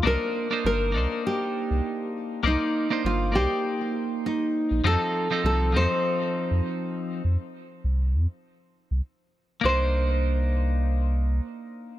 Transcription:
X:1
M:4/4
L:1/16
Q:"Swing 16ths" 1/4=100
K:Cdor
V:1 name="Nylon-string guitar"
B4 B4 G6 z2 | E4 F2 G4 z2 E4 | A4 A2 c8- c2- | c12 z4 |
c16 |]
V:2 name="Clean electric guitar"
[B,DEc]3 [B,DEc]3 [B,DEc]8- [B,DEc]2 | [B,Ecd]3 [B,DEc]3 [B,Ecd]8- [B,Ecd]2 | [F,CEA]3 [F,CEA]3 [F,CEA]8- [F,CEA]2 | z16 |
[B,DEc]16 |]
V:3 name="Sub bass" clef=bass
C,, z3 G,,,2 C,, z4 C,, z4 | C,, z3 G,,,2 C,, z8 B,,, | F,, z3 C,,2 F,, z4 F,, z4 | F,, z3 C,,2 F,, z4 C,, z4 |
C,,12 z4 |]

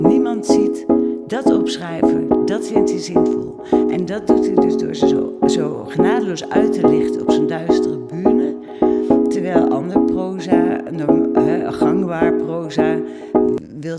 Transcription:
X:1
M:4/4
L:1/16
Q:"Swing 16ths" 1/4=106
K:G#m
V:1 name="Synth pluck"
[B,CEG]3 [B,CEG] z2 [B,CEG]2 z2 [B,CEG]2 z2 [B,CEG]2 | [B,DFG]3 [B,DFG] z2 [B,DFG]2 z2 [B,DFG]2 z2 [B,DFG]2 | [A,CFG]3 [A,CFG] z2 [A,CFG]2 z2 [A,CFG]2 z2 [A,CFG]2 | [B,DFG]3 [B,DFG] z2 [B,DFG]2 z2 [B,DFG]2 z2 [B,DFG]2 |
[B,CEG]3 [B,CEG] z2 [B,CEG]2 z2 [B,CEG]2 z2 [B,CEG]2 | [B,DFG]3 [B,DFG] z2 [B,DFG]2 z2 [B,DFG]2 z2 [B,DFG]2 |]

